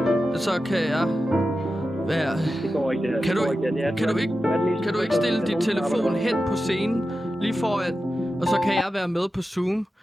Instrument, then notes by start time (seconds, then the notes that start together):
upright piano
Already playing: F2 C3 A3 C4 D4 E4 F4 A4 A#4 C5 D5
0.06 A3 F4 D5
0.23 C4
0.40 A3
0.56 C3
0.72 A3
0.87 C3
1.00 A3 E4 C5
1.17 C3
1.27 C5
1.31 G2 E4 A#4
1.49 E3
1.65 G3
1.81 C4
1.99 E4
2.14 C4
2.29 G3
2.46 E3
2.63 G3
2.77 C4
2.93 G3
3.09 E3
3.25 G3
3.40 E3
3.57 G3
3.71 E3
3.86 A2
4.00 A3
4.15 F3
4.30 C4
4.44 F3 C4 A4
4.63 C4
4.79 F3
4.96 A3
5.10 F3 F4 D5
5.29 C4
5.43 F3
5.58 A3
5.73 F3
5.89 A3
6.02 F3 E4 C5
6.20 A3
6.32 F2 C4 A4
6.49 C3
6.65 F3
6.79 C4
6.95 F3
7.10 C4
7.24 F3
7.40 C3
7.56 F3
7.72 C4
7.88 F3
8.03 C3
8.18 F3
8.33 C3
8.46 F3 C5 A5
8.64 C3
8.77 G5